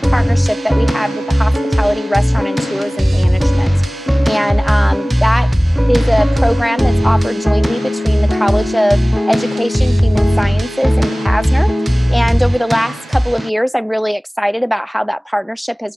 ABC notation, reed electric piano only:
X:1
M:4/4
L:1/16
Q:"Swing 16ths" 1/4=71
K:F#m
V:1 name="Reed electric piano"
[CDB]3 [CDB]4 [CDA]4 [CDB]4- [CDB] | [CDB] z2 [CDc]4 [CDB] z3 [CDB]2 [CDc] [CDB]2 | [A,EG]3 [A,EG]4 [A,EF]4 [A,EG]4- [A,EG] | [A,EG] z2 [A,EA]4 [A,EG] z8 |]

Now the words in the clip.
partnership that we have with the hospitality, restaurant, and tourism management. And um, that is a program that's offered jointly between the College of Education, Human Sciences, and CASNR. And over the last couple of years, I'm really excited about how that partnership has